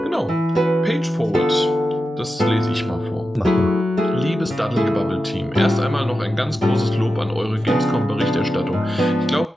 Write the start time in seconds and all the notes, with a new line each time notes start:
Already playing: A3 C#4 F#4 B4
0.29 E3
0.55 C#4 F#4 B4
1.34 D3 B3 F4 A4
2.39 A2 B3 F4 A4
3.45 F#3 A3 E4 G#4
3.97 A3 E4 G#4
4.50 C#3
4.76 A3 E4 G#4
5.55 A2 G3 C#4 F4
6.61 A2 G3 C#4 F4
7.67 C#3 F3 B3 D4
8.20 F3 B3 D4
8.73 G#2
8.98 F3 B3 D4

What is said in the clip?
Genau. Pagefold. Das lese ich mal vor. Mach mal. Liebes Daddelgebabbel-Team, erst einmal noch ein ganz großes Lob an eure Gamescom-Berichterstattung. Ich glaube,